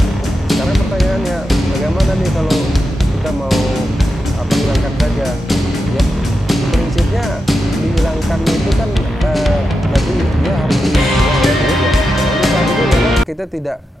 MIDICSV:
0, 0, Header, 1, 8, 480
1, 0, Start_track
1, 0, Tempo, 497100
1, 969, Time_signature, 4, 2, 24, 8
1, 12779, End_track
2, 0, Start_track
2, 0, Title_t, "Lead electric guitar"
2, 0, Program_c, 0, 29
2, 10599, Note_on_c, 0, 72, 101
2, 11032, Note_off_c, 0, 72, 0
2, 11070, Note_on_c, 0, 75, 93
2, 11506, Note_off_c, 0, 75, 0
2, 11552, Note_on_c, 0, 75, 99
2, 12021, Note_on_c, 0, 72, 93
2, 12032, Note_off_c, 0, 75, 0
2, 12481, Note_off_c, 0, 72, 0
2, 12485, Note_on_c, 0, 70, 90
2, 12779, Note_off_c, 0, 70, 0
2, 12779, End_track
3, 0, Start_track
3, 0, Title_t, "Lead electric guitar"
3, 0, Program_c, 1, 29
3, 10603, Note_on_c, 1, 67, 81
3, 11034, Note_off_c, 1, 67, 0
3, 11065, Note_on_c, 1, 72, 95
3, 11503, Note_off_c, 1, 72, 0
3, 11542, Note_on_c, 1, 72, 88
3, 11980, Note_off_c, 1, 72, 0
3, 11996, Note_on_c, 1, 67, 72
3, 12445, Note_off_c, 1, 67, 0
3, 12482, Note_on_c, 1, 65, 72
3, 12779, Note_off_c, 1, 65, 0
3, 12779, End_track
4, 0, Start_track
4, 0, Title_t, "Upright piano"
4, 0, Program_c, 2, 0
4, 10570, Note_on_c, 2, 63, 71
4, 10571, Note_on_c, 2, 67, 59
4, 10574, Note_on_c, 2, 72, 79
4, 11336, Note_off_c, 2, 63, 0
4, 11337, Note_off_c, 2, 67, 0
4, 11338, Note_off_c, 2, 72, 0
4, 11752, Note_on_c, 2, 63, 73
4, 11754, Note_on_c, 2, 67, 65
4, 11755, Note_on_c, 2, 72, 76
4, 12333, Note_off_c, 2, 63, 0
4, 12333, Note_off_c, 2, 67, 0
4, 12334, Note_off_c, 2, 72, 0
4, 12463, Note_on_c, 2, 70, 73
4, 12467, Note_on_c, 2, 65, 61
4, 12473, Note_on_c, 2, 62, 71
4, 12779, Note_off_c, 2, 62, 0
4, 12779, Note_off_c, 2, 65, 0
4, 12779, Note_off_c, 2, 70, 0
4, 12779, End_track
5, 0, Start_track
5, 0, Title_t, "String machine"
5, 0, Program_c, 3, 50
5, 10566, Note_on_c, 3, 72, 82
5, 10573, Note_on_c, 3, 55, 79
5, 10577, Note_on_c, 3, 63, 76
5, 12460, Note_off_c, 3, 72, 0
5, 12464, Note_off_c, 3, 55, 0
5, 12466, Note_off_c, 3, 63, 0
5, 12473, Note_on_c, 3, 65, 85
5, 12474, Note_on_c, 3, 58, 79
5, 12481, Note_on_c, 3, 74, 82
5, 12779, Note_off_c, 3, 58, 0
5, 12779, Note_off_c, 3, 65, 0
5, 12779, Note_off_c, 3, 74, 0
5, 12779, End_track
6, 0, Start_track
6, 0, Title_t, "Overdriven electric guitar"
6, 0, Program_c, 4, 29
6, 7, Note_on_c, 4, 36, 70
6, 16, Note_on_c, 4, 43, 77
6, 223, Note_off_c, 4, 36, 0
6, 227, Note_off_c, 4, 43, 0
6, 244, Note_on_c, 4, 36, 76
6, 247, Note_on_c, 4, 43, 79
6, 462, Note_off_c, 4, 36, 0
6, 463, Note_off_c, 4, 43, 0
6, 491, Note_on_c, 4, 36, 76
6, 494, Note_on_c, 4, 45, 78
6, 706, Note_off_c, 4, 36, 0
6, 707, Note_off_c, 4, 45, 0
6, 729, Note_on_c, 4, 36, 62
6, 736, Note_on_c, 4, 45, 60
6, 946, Note_off_c, 4, 36, 0
6, 949, Note_off_c, 4, 45, 0
6, 970, Note_on_c, 4, 46, 78
6, 975, Note_on_c, 4, 53, 97
6, 1187, Note_off_c, 4, 46, 0
6, 1189, Note_off_c, 4, 53, 0
6, 1224, Note_on_c, 4, 46, 63
6, 1230, Note_on_c, 4, 53, 77
6, 1434, Note_off_c, 4, 46, 0
6, 1438, Note_off_c, 4, 53, 0
6, 1450, Note_on_c, 4, 46, 77
6, 1458, Note_on_c, 4, 55, 89
6, 1668, Note_off_c, 4, 46, 0
6, 1672, Note_off_c, 4, 55, 0
6, 1692, Note_on_c, 4, 46, 68
6, 1693, Note_on_c, 4, 55, 71
6, 1910, Note_off_c, 4, 46, 0
6, 1910, Note_off_c, 4, 55, 0
6, 1945, Note_on_c, 4, 39, 69
6, 1951, Note_on_c, 4, 46, 68
6, 2156, Note_off_c, 4, 39, 0
6, 2159, Note_off_c, 4, 46, 0
6, 2180, Note_on_c, 4, 39, 66
6, 2184, Note_on_c, 4, 46, 76
6, 2394, Note_off_c, 4, 39, 0
6, 2397, Note_off_c, 4, 46, 0
6, 2411, Note_on_c, 4, 39, 72
6, 2422, Note_on_c, 4, 48, 74
6, 2631, Note_off_c, 4, 39, 0
6, 2636, Note_off_c, 4, 48, 0
6, 2661, Note_on_c, 4, 39, 62
6, 2665, Note_on_c, 4, 48, 69
6, 2876, Note_off_c, 4, 39, 0
6, 2878, Note_off_c, 4, 48, 0
6, 2901, Note_on_c, 4, 36, 76
6, 2901, Note_on_c, 4, 43, 78
6, 3116, Note_off_c, 4, 36, 0
6, 3116, Note_off_c, 4, 43, 0
6, 3146, Note_on_c, 4, 36, 66
6, 3150, Note_on_c, 4, 43, 69
6, 3359, Note_off_c, 4, 36, 0
6, 3361, Note_off_c, 4, 43, 0
6, 3387, Note_on_c, 4, 36, 80
6, 3397, Note_on_c, 4, 45, 91
6, 3600, Note_off_c, 4, 36, 0
6, 3605, Note_off_c, 4, 45, 0
6, 3620, Note_on_c, 4, 36, 70
6, 3629, Note_on_c, 4, 45, 74
6, 3837, Note_off_c, 4, 36, 0
6, 3842, Note_off_c, 4, 45, 0
6, 3860, Note_on_c, 4, 43, 73
6, 3861, Note_on_c, 4, 36, 64
6, 4077, Note_off_c, 4, 43, 0
6, 4078, Note_off_c, 4, 36, 0
6, 4103, Note_on_c, 4, 36, 69
6, 4105, Note_on_c, 4, 43, 73
6, 4319, Note_off_c, 4, 36, 0
6, 4320, Note_off_c, 4, 43, 0
6, 4347, Note_on_c, 4, 36, 73
6, 4352, Note_on_c, 4, 45, 81
6, 4561, Note_off_c, 4, 36, 0
6, 4564, Note_off_c, 4, 45, 0
6, 4593, Note_on_c, 4, 36, 59
6, 4601, Note_on_c, 4, 45, 68
6, 4804, Note_off_c, 4, 36, 0
6, 4808, Note_off_c, 4, 45, 0
6, 4830, Note_on_c, 4, 46, 78
6, 4835, Note_on_c, 4, 53, 76
6, 5043, Note_off_c, 4, 46, 0
6, 5045, Note_off_c, 4, 53, 0
6, 5071, Note_on_c, 4, 46, 61
6, 5072, Note_on_c, 4, 53, 72
6, 5284, Note_off_c, 4, 46, 0
6, 5284, Note_off_c, 4, 53, 0
6, 5298, Note_on_c, 4, 46, 79
6, 5308, Note_on_c, 4, 55, 89
6, 5517, Note_off_c, 4, 46, 0
6, 5522, Note_off_c, 4, 55, 0
6, 5540, Note_on_c, 4, 46, 69
6, 5548, Note_on_c, 4, 55, 76
6, 5758, Note_off_c, 4, 46, 0
6, 5762, Note_off_c, 4, 55, 0
6, 5782, Note_on_c, 4, 39, 72
6, 5788, Note_on_c, 4, 46, 86
6, 5999, Note_off_c, 4, 39, 0
6, 6003, Note_off_c, 4, 46, 0
6, 6021, Note_on_c, 4, 39, 75
6, 6026, Note_on_c, 4, 46, 75
6, 6239, Note_off_c, 4, 39, 0
6, 6241, Note_off_c, 4, 46, 0
6, 6270, Note_on_c, 4, 39, 78
6, 6272, Note_on_c, 4, 48, 77
6, 6483, Note_off_c, 4, 39, 0
6, 6484, Note_off_c, 4, 48, 0
6, 6510, Note_on_c, 4, 39, 63
6, 6513, Note_on_c, 4, 48, 69
6, 6723, Note_off_c, 4, 39, 0
6, 6725, Note_off_c, 4, 48, 0
6, 6741, Note_on_c, 4, 36, 79
6, 6746, Note_on_c, 4, 43, 81
6, 6959, Note_off_c, 4, 36, 0
6, 6961, Note_off_c, 4, 43, 0
6, 6988, Note_on_c, 4, 36, 70
6, 6995, Note_on_c, 4, 43, 80
6, 7202, Note_off_c, 4, 36, 0
6, 7205, Note_off_c, 4, 43, 0
6, 7219, Note_on_c, 4, 36, 70
6, 7226, Note_on_c, 4, 45, 80
6, 7438, Note_off_c, 4, 36, 0
6, 7441, Note_off_c, 4, 45, 0
6, 7461, Note_on_c, 4, 36, 59
6, 7470, Note_on_c, 4, 45, 73
6, 7678, Note_off_c, 4, 36, 0
6, 7683, Note_off_c, 4, 45, 0
6, 7707, Note_on_c, 4, 36, 73
6, 7710, Note_on_c, 4, 43, 85
6, 7921, Note_off_c, 4, 36, 0
6, 7922, Note_off_c, 4, 43, 0
6, 7936, Note_on_c, 4, 36, 71
6, 7946, Note_on_c, 4, 43, 84
6, 8155, Note_off_c, 4, 36, 0
6, 8160, Note_off_c, 4, 43, 0
6, 8186, Note_on_c, 4, 36, 76
6, 8186, Note_on_c, 4, 45, 83
6, 8400, Note_off_c, 4, 36, 0
6, 8400, Note_off_c, 4, 45, 0
6, 8416, Note_on_c, 4, 36, 67
6, 8422, Note_on_c, 4, 45, 71
6, 8635, Note_off_c, 4, 36, 0
6, 8638, Note_off_c, 4, 45, 0
6, 8647, Note_on_c, 4, 46, 65
6, 8648, Note_on_c, 4, 53, 85
6, 8870, Note_off_c, 4, 46, 0
6, 8871, Note_off_c, 4, 53, 0
6, 8883, Note_on_c, 4, 46, 67
6, 8889, Note_on_c, 4, 53, 77
6, 9108, Note_off_c, 4, 46, 0
6, 9111, Note_off_c, 4, 53, 0
6, 9130, Note_on_c, 4, 46, 72
6, 9130, Note_on_c, 4, 55, 81
6, 9351, Note_off_c, 4, 46, 0
6, 9351, Note_off_c, 4, 55, 0
6, 9367, Note_on_c, 4, 46, 70
6, 9374, Note_on_c, 4, 55, 79
6, 9589, Note_off_c, 4, 46, 0
6, 9592, Note_off_c, 4, 55, 0
6, 9611, Note_on_c, 4, 46, 70
6, 9617, Note_on_c, 4, 53, 84
6, 9830, Note_off_c, 4, 46, 0
6, 9833, Note_off_c, 4, 53, 0
6, 9843, Note_on_c, 4, 46, 79
6, 9849, Note_on_c, 4, 53, 77
6, 10066, Note_off_c, 4, 46, 0
6, 10069, Note_off_c, 4, 53, 0
6, 10088, Note_on_c, 4, 46, 67
6, 10093, Note_on_c, 4, 55, 92
6, 10308, Note_off_c, 4, 46, 0
6, 10310, Note_off_c, 4, 55, 0
6, 10325, Note_on_c, 4, 46, 62
6, 10333, Note_on_c, 4, 55, 62
6, 10546, Note_off_c, 4, 46, 0
6, 10549, Note_off_c, 4, 55, 0
6, 10567, Note_on_c, 4, 36, 97
6, 10575, Note_on_c, 4, 43, 90
6, 10586, Note_on_c, 4, 48, 99
6, 10591, Note_on_c, 4, 55, 99
6, 10594, Note_on_c, 4, 63, 102
6, 11273, Note_off_c, 4, 36, 0
6, 11277, Note_off_c, 4, 43, 0
6, 11279, Note_off_c, 4, 63, 0
6, 11282, Note_off_c, 4, 48, 0
6, 11285, Note_off_c, 4, 55, 0
6, 11290, Note_on_c, 4, 63, 80
6, 11297, Note_on_c, 4, 55, 81
6, 11303, Note_on_c, 4, 48, 79
6, 11311, Note_on_c, 4, 43, 65
6, 11318, Note_on_c, 4, 36, 67
6, 12469, Note_off_c, 4, 63, 0
6, 12473, Note_off_c, 4, 55, 0
6, 12475, Note_off_c, 4, 48, 0
6, 12476, Note_off_c, 4, 36, 0
6, 12479, Note_off_c, 4, 43, 0
6, 12480, Note_on_c, 4, 46, 97
6, 12486, Note_on_c, 4, 53, 104
6, 12491, Note_on_c, 4, 58, 93
6, 12496, Note_on_c, 4, 62, 88
6, 12499, Note_on_c, 4, 65, 103
6, 12507, Note_on_c, 4, 70, 99
6, 12779, Note_off_c, 4, 46, 0
6, 12779, Note_off_c, 4, 53, 0
6, 12779, Note_off_c, 4, 58, 0
6, 12779, Note_off_c, 4, 62, 0
6, 12779, Note_off_c, 4, 65, 0
6, 12779, Note_off_c, 4, 70, 0
6, 12779, End_track
7, 0, Start_track
7, 0, Title_t, "Picked electric bass"
7, 0, Program_c, 5, 34
7, 0, Note_on_c, 5, 24, 80
7, 177, Note_off_c, 5, 24, 0
7, 243, Note_on_c, 5, 27, 87
7, 441, Note_off_c, 5, 27, 0
7, 615, Note_on_c, 5, 24, 73
7, 809, Note_off_c, 5, 24, 0
7, 978, Note_on_c, 5, 34, 90
7, 1171, Note_off_c, 5, 34, 0
7, 1453, Note_on_c, 5, 29, 81
7, 1650, Note_off_c, 5, 29, 0
7, 1808, Note_on_c, 5, 26, 74
7, 1909, Note_off_c, 5, 26, 0
7, 1937, Note_on_c, 5, 27, 97
7, 2133, Note_off_c, 5, 27, 0
7, 2179, Note_on_c, 5, 31, 80
7, 2374, Note_off_c, 5, 31, 0
7, 2549, Note_on_c, 5, 26, 70
7, 2741, Note_off_c, 5, 26, 0
7, 2906, Note_on_c, 5, 24, 83
7, 3099, Note_off_c, 5, 24, 0
7, 3390, Note_on_c, 5, 31, 81
7, 3582, Note_off_c, 5, 31, 0
7, 3748, Note_on_c, 5, 24, 73
7, 4040, Note_off_c, 5, 24, 0
7, 4112, Note_on_c, 5, 27, 84
7, 4305, Note_off_c, 5, 27, 0
7, 4472, Note_on_c, 5, 31, 76
7, 4665, Note_off_c, 5, 31, 0
7, 4834, Note_on_c, 5, 34, 92
7, 5026, Note_off_c, 5, 34, 0
7, 5309, Note_on_c, 5, 29, 78
7, 5503, Note_off_c, 5, 29, 0
7, 5660, Note_on_c, 5, 34, 76
7, 5760, Note_off_c, 5, 34, 0
7, 5793, Note_on_c, 5, 27, 100
7, 5986, Note_off_c, 5, 27, 0
7, 6035, Note_on_c, 5, 31, 85
7, 6227, Note_off_c, 5, 31, 0
7, 6382, Note_on_c, 5, 34, 72
7, 6579, Note_off_c, 5, 34, 0
7, 6754, Note_on_c, 5, 24, 85
7, 6946, Note_off_c, 5, 24, 0
7, 7226, Note_on_c, 5, 31, 75
7, 7421, Note_off_c, 5, 31, 0
7, 7578, Note_on_c, 5, 24, 80
7, 7874, Note_off_c, 5, 24, 0
7, 7937, Note_on_c, 5, 27, 84
7, 8135, Note_off_c, 5, 27, 0
7, 8296, Note_on_c, 5, 24, 78
7, 8494, Note_off_c, 5, 24, 0
7, 8665, Note_on_c, 5, 34, 90
7, 8860, Note_off_c, 5, 34, 0
7, 9137, Note_on_c, 5, 29, 79
7, 9334, Note_off_c, 5, 29, 0
7, 9504, Note_on_c, 5, 34, 74
7, 9795, Note_off_c, 5, 34, 0
7, 9866, Note_on_c, 5, 26, 82
7, 10058, Note_off_c, 5, 26, 0
7, 10212, Note_on_c, 5, 35, 79
7, 10409, Note_off_c, 5, 35, 0
7, 10574, Note_on_c, 5, 36, 97
7, 10929, Note_on_c, 5, 31, 83
7, 10943, Note_off_c, 5, 36, 0
7, 11223, Note_off_c, 5, 31, 0
7, 11291, Note_on_c, 5, 41, 95
7, 11486, Note_off_c, 5, 41, 0
7, 11651, Note_on_c, 5, 36, 89
7, 11845, Note_off_c, 5, 36, 0
7, 12010, Note_on_c, 5, 33, 90
7, 12204, Note_off_c, 5, 33, 0
7, 12365, Note_on_c, 5, 48, 90
7, 12462, Note_off_c, 5, 48, 0
7, 12483, Note_on_c, 5, 34, 101
7, 12678, Note_off_c, 5, 34, 0
7, 12722, Note_on_c, 5, 34, 85
7, 12779, Note_off_c, 5, 34, 0
7, 12779, End_track
8, 0, Start_track
8, 0, Title_t, "Drums"
8, 0, Note_on_c, 9, 36, 85
8, 94, Note_off_c, 9, 36, 0
8, 231, Note_on_c, 9, 42, 55
8, 328, Note_off_c, 9, 42, 0
8, 478, Note_on_c, 9, 42, 84
8, 478, Note_on_c, 9, 54, 106
8, 486, Note_on_c, 9, 38, 105
8, 574, Note_off_c, 9, 42, 0
8, 574, Note_off_c, 9, 54, 0
8, 582, Note_off_c, 9, 38, 0
8, 724, Note_on_c, 9, 42, 64
8, 726, Note_on_c, 9, 36, 84
8, 821, Note_off_c, 9, 42, 0
8, 822, Note_off_c, 9, 36, 0
8, 966, Note_on_c, 9, 42, 76
8, 968, Note_on_c, 9, 36, 100
8, 1063, Note_off_c, 9, 42, 0
8, 1064, Note_off_c, 9, 36, 0
8, 1210, Note_on_c, 9, 42, 63
8, 1307, Note_off_c, 9, 42, 0
8, 1446, Note_on_c, 9, 42, 80
8, 1446, Note_on_c, 9, 54, 96
8, 1449, Note_on_c, 9, 36, 75
8, 1454, Note_on_c, 9, 38, 108
8, 1543, Note_off_c, 9, 42, 0
8, 1543, Note_off_c, 9, 54, 0
8, 1546, Note_off_c, 9, 36, 0
8, 1551, Note_off_c, 9, 38, 0
8, 1688, Note_on_c, 9, 42, 58
8, 1784, Note_off_c, 9, 42, 0
8, 1931, Note_on_c, 9, 42, 83
8, 1933, Note_on_c, 9, 36, 75
8, 2028, Note_off_c, 9, 42, 0
8, 2030, Note_off_c, 9, 36, 0
8, 2173, Note_on_c, 9, 42, 62
8, 2270, Note_off_c, 9, 42, 0
8, 2417, Note_on_c, 9, 42, 80
8, 2417, Note_on_c, 9, 54, 105
8, 2425, Note_on_c, 9, 38, 100
8, 2514, Note_off_c, 9, 42, 0
8, 2514, Note_off_c, 9, 54, 0
8, 2522, Note_off_c, 9, 38, 0
8, 2660, Note_on_c, 9, 36, 80
8, 2662, Note_on_c, 9, 42, 61
8, 2756, Note_off_c, 9, 36, 0
8, 2758, Note_off_c, 9, 42, 0
8, 2902, Note_on_c, 9, 36, 95
8, 2904, Note_on_c, 9, 42, 75
8, 2998, Note_off_c, 9, 36, 0
8, 3000, Note_off_c, 9, 42, 0
8, 3150, Note_on_c, 9, 42, 52
8, 3246, Note_off_c, 9, 42, 0
8, 3387, Note_on_c, 9, 42, 75
8, 3387, Note_on_c, 9, 54, 99
8, 3394, Note_on_c, 9, 38, 98
8, 3483, Note_off_c, 9, 42, 0
8, 3483, Note_off_c, 9, 54, 0
8, 3491, Note_off_c, 9, 38, 0
8, 3627, Note_on_c, 9, 42, 55
8, 3724, Note_off_c, 9, 42, 0
8, 3867, Note_on_c, 9, 36, 76
8, 3867, Note_on_c, 9, 42, 73
8, 3964, Note_off_c, 9, 36, 0
8, 3964, Note_off_c, 9, 42, 0
8, 4111, Note_on_c, 9, 42, 56
8, 4207, Note_off_c, 9, 42, 0
8, 4353, Note_on_c, 9, 42, 75
8, 4353, Note_on_c, 9, 54, 99
8, 4361, Note_on_c, 9, 38, 100
8, 4450, Note_off_c, 9, 42, 0
8, 4450, Note_off_c, 9, 54, 0
8, 4457, Note_off_c, 9, 38, 0
8, 4587, Note_on_c, 9, 42, 55
8, 4589, Note_on_c, 9, 36, 84
8, 4684, Note_off_c, 9, 42, 0
8, 4685, Note_off_c, 9, 36, 0
8, 4826, Note_on_c, 9, 42, 72
8, 4830, Note_on_c, 9, 36, 97
8, 4923, Note_off_c, 9, 42, 0
8, 4926, Note_off_c, 9, 36, 0
8, 5070, Note_on_c, 9, 42, 56
8, 5166, Note_off_c, 9, 42, 0
8, 5308, Note_on_c, 9, 42, 76
8, 5308, Note_on_c, 9, 54, 100
8, 5316, Note_on_c, 9, 38, 97
8, 5405, Note_off_c, 9, 42, 0
8, 5405, Note_off_c, 9, 54, 0
8, 5412, Note_off_c, 9, 38, 0
8, 5549, Note_on_c, 9, 42, 57
8, 5645, Note_off_c, 9, 42, 0
8, 5789, Note_on_c, 9, 42, 82
8, 5791, Note_on_c, 9, 36, 80
8, 5885, Note_off_c, 9, 42, 0
8, 5887, Note_off_c, 9, 36, 0
8, 6032, Note_on_c, 9, 42, 59
8, 6129, Note_off_c, 9, 42, 0
8, 6267, Note_on_c, 9, 42, 83
8, 6267, Note_on_c, 9, 54, 102
8, 6275, Note_on_c, 9, 38, 112
8, 6364, Note_off_c, 9, 42, 0
8, 6364, Note_off_c, 9, 54, 0
8, 6371, Note_off_c, 9, 38, 0
8, 6502, Note_on_c, 9, 42, 61
8, 6505, Note_on_c, 9, 36, 83
8, 6599, Note_off_c, 9, 42, 0
8, 6602, Note_off_c, 9, 36, 0
8, 6741, Note_on_c, 9, 42, 81
8, 6744, Note_on_c, 9, 36, 94
8, 6838, Note_off_c, 9, 42, 0
8, 6841, Note_off_c, 9, 36, 0
8, 6979, Note_on_c, 9, 42, 55
8, 7076, Note_off_c, 9, 42, 0
8, 7220, Note_on_c, 9, 42, 81
8, 7220, Note_on_c, 9, 54, 111
8, 7228, Note_on_c, 9, 38, 105
8, 7317, Note_off_c, 9, 42, 0
8, 7317, Note_off_c, 9, 54, 0
8, 7324, Note_off_c, 9, 38, 0
8, 7460, Note_on_c, 9, 42, 55
8, 7557, Note_off_c, 9, 42, 0
8, 7699, Note_on_c, 9, 42, 76
8, 7701, Note_on_c, 9, 36, 76
8, 7796, Note_off_c, 9, 42, 0
8, 7798, Note_off_c, 9, 36, 0
8, 7935, Note_on_c, 9, 42, 57
8, 8031, Note_off_c, 9, 42, 0
8, 8173, Note_on_c, 9, 42, 74
8, 8173, Note_on_c, 9, 54, 99
8, 8181, Note_on_c, 9, 38, 102
8, 8270, Note_off_c, 9, 42, 0
8, 8270, Note_off_c, 9, 54, 0
8, 8277, Note_off_c, 9, 38, 0
8, 8419, Note_on_c, 9, 36, 79
8, 8420, Note_on_c, 9, 42, 56
8, 8516, Note_off_c, 9, 36, 0
8, 8516, Note_off_c, 9, 42, 0
8, 8658, Note_on_c, 9, 36, 100
8, 8754, Note_off_c, 9, 36, 0
8, 8898, Note_on_c, 9, 36, 54
8, 8994, Note_off_c, 9, 36, 0
8, 9024, Note_on_c, 9, 38, 52
8, 9120, Note_off_c, 9, 38, 0
8, 9135, Note_on_c, 9, 36, 72
8, 9135, Note_on_c, 9, 47, 61
8, 9232, Note_off_c, 9, 36, 0
8, 9232, Note_off_c, 9, 47, 0
8, 9374, Note_on_c, 9, 47, 58
8, 9470, Note_off_c, 9, 47, 0
8, 9493, Note_on_c, 9, 47, 62
8, 9589, Note_off_c, 9, 47, 0
8, 9613, Note_on_c, 9, 36, 84
8, 9621, Note_on_c, 9, 38, 71
8, 9709, Note_off_c, 9, 36, 0
8, 9717, Note_off_c, 9, 38, 0
8, 9850, Note_on_c, 9, 45, 74
8, 9947, Note_off_c, 9, 45, 0
8, 9969, Note_on_c, 9, 45, 60
8, 10066, Note_off_c, 9, 45, 0
8, 10095, Note_on_c, 9, 43, 80
8, 10191, Note_off_c, 9, 43, 0
8, 10338, Note_on_c, 9, 38, 90
8, 10435, Note_off_c, 9, 38, 0
8, 10460, Note_on_c, 9, 38, 70
8, 10556, Note_off_c, 9, 38, 0
8, 10571, Note_on_c, 9, 36, 109
8, 10573, Note_on_c, 9, 49, 117
8, 10668, Note_off_c, 9, 36, 0
8, 10670, Note_off_c, 9, 49, 0
8, 10809, Note_on_c, 9, 36, 75
8, 10813, Note_on_c, 9, 42, 80
8, 10906, Note_off_c, 9, 36, 0
8, 10909, Note_off_c, 9, 42, 0
8, 10937, Note_on_c, 9, 38, 31
8, 11033, Note_off_c, 9, 38, 0
8, 11042, Note_on_c, 9, 42, 102
8, 11042, Note_on_c, 9, 54, 118
8, 11050, Note_on_c, 9, 38, 122
8, 11138, Note_off_c, 9, 42, 0
8, 11138, Note_off_c, 9, 54, 0
8, 11146, Note_off_c, 9, 38, 0
8, 11285, Note_on_c, 9, 42, 64
8, 11382, Note_off_c, 9, 42, 0
8, 11525, Note_on_c, 9, 36, 89
8, 11527, Note_on_c, 9, 42, 94
8, 11622, Note_off_c, 9, 36, 0
8, 11624, Note_off_c, 9, 42, 0
8, 11757, Note_on_c, 9, 42, 75
8, 11854, Note_off_c, 9, 42, 0
8, 12002, Note_on_c, 9, 42, 103
8, 12002, Note_on_c, 9, 54, 120
8, 12009, Note_on_c, 9, 38, 106
8, 12098, Note_off_c, 9, 42, 0
8, 12098, Note_off_c, 9, 54, 0
8, 12106, Note_off_c, 9, 38, 0
8, 12239, Note_on_c, 9, 42, 74
8, 12336, Note_off_c, 9, 42, 0
8, 12469, Note_on_c, 9, 42, 97
8, 12479, Note_on_c, 9, 36, 112
8, 12566, Note_off_c, 9, 42, 0
8, 12575, Note_off_c, 9, 36, 0
8, 12711, Note_on_c, 9, 42, 68
8, 12718, Note_on_c, 9, 36, 79
8, 12779, Note_off_c, 9, 36, 0
8, 12779, Note_off_c, 9, 42, 0
8, 12779, End_track
0, 0, End_of_file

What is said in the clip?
Nah sekarang pertanyaannya bagaimana nih kalau kita mau apa hilangkan saja? Ya prinsipnya dihilangkan itu kan eh, berarti dia harus dibuang gitu ya Iya, untuk saat ini memang kita tidak